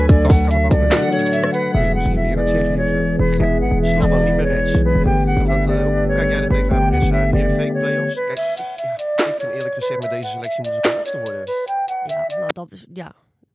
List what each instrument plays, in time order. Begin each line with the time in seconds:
Already playing: ambient pad D3 D4 F#4 A4, tine electric piano F#3 A3 D4 A4
0.08 808-style bass D2, tine electric piano F#3 A3 D4 A4, flute D5, kick, closed hi-hat
0.30 808-style bass D2, flute F#5, kick, open hi-hat
0.50 flute E5, closed hi-hat
0.71 808-style bass C#2, flute D5, kick, closed hi-hat
0.92 violin section F#5, snare, clap, closed hi-hat
1.11 tine electric piano F#3 A3 D4 A4, flute C#5, closed hi-hat
1.19 closed hi-hat
1.26 closed hi-hat
1.33 violin section E5, closed hi-hat
1.44 cross-stick
1.53 flute B4, violin section F#5, closed hi-hat
1.74 808-style bass E1, tine electric piano E3 G#3 B3 G#4, ambient pad E3 E4 G#4 B4, flute E5
1.95 flute F#5
2.06 808-style bass E1
2.16 flute E5
2.36 tine electric piano E3 G#3 B3 G#4, flute D5
2.46 tine electric piano E3 G#3 B3 G#4
2.77 flute C#5
3.19 808-style bass E1, flute B4
3.39 808-style bass E1, tine electric piano E3 G#3 B3 G#4, flute E5
3.61 808-style bass G#1, flute F#5
3.71 808-style bass E1
3.82 flute E5
4.01 808-style bass E1, tine electric piano E3 G#3 B3 G#4, flute D5
4.44 flute C#5
4.75 808-style bass B1
4.84 tine electric piano E3 G#3 B3 G#4, flute B4
4.95 808-style bass E1
5.05 808-style bass G1, tine electric piano D3 A3 B3 G4, ambient pad G3 D4 A4 B4, flute G5
5.26 flute F#5
5.37 808-style bass G1
5.47 flute E5
5.67 tine electric piano D3 A3 B3 G4, flute D5
5.77 tine electric piano D3 A3 B3 G4
6.08 flute C#5
6.50 808-style bass G1, flute B4
6.70 808-style bass G1, tine electric piano D3 A3 B3 G4, flute G5
6.92 808-style bass D2, flute F#5
7.02 808-style bass G1
7.12 flute E5
7.33 808-style bass F#1, tine electric piano D3 A3 B3 G4, flute D5
7.74 flute C#5
8.16 flute B4
8.36 flute E5, closed hi-hat, crash
8.57 flute F#5, closed hi-hat
8.78 flute E5, closed hi-hat
8.98 flute D5, closed hi-hat
9.19 snare, clap, closed hi-hat
9.39 flute C#5, closed hi-hat
9.61 closed hi-hat
9.81 flute B4, closed hi-hat
10.02 flute E5, closed hi-hat
10.23 flute F#5, closed hi-hat
10.44 flute E5, closed hi-hat
10.64 flute D5, closed hi-hat
10.85 snare, clap, closed hi-hat
11.06 flute C#5, closed hi-hat
11.26 closed hi-hat
11.47 flute B4, open hi-hat
11.68 flute G5, closed hi-hat
11.88 flute F#5, closed hi-hat
12.09 flute E5, closed hi-hat
12.30 flute D5, closed hi-hat